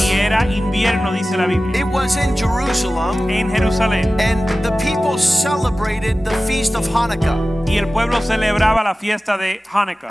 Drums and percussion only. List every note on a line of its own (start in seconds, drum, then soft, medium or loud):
0.40 kick medium
0.40 closed hi-hat medium
0.85 clap loud
0.85 closed hi-hat medium
1.31 closed hi-hat medium
1.54 kick loud
1.76 closed hi-hat medium
2.21 kick medium
2.21 closed hi-hat medium
2.45 kick loud
2.66 clap loud
2.66 closed hi-hat medium
3.13 closed hi-hat medium
3.58 kick loud
3.58 closed hi-hat medium
4.03 kick loud
4.03 closed hi-hat medium
4.26 kick loud
4.48 clap loud
4.48 closed hi-hat medium
4.94 closed hi-hat medium
5.40 closed hi-hat medium
5.63 kick medium
5.85 closed hi-hat medium
6.08 kick loud
6.30 clap loud
6.30 closed hi-hat medium
6.76 closed hi-hat medium
7.22 kick loud
7.22 closed hi-hat medium
7.67 kick medium
7.67 closed hi-hat medium
8.13 clap loud
8.13 closed hi-hat medium
8.58 kick medium
8.58 closed hi-hat medium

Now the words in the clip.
Y era invierno, dice la Biblia. It was in Jerusalem, En Jerusalén and the people celebrated the feast of Hanukkah. y el pueblo celebraba la fiesta de Hanukkah.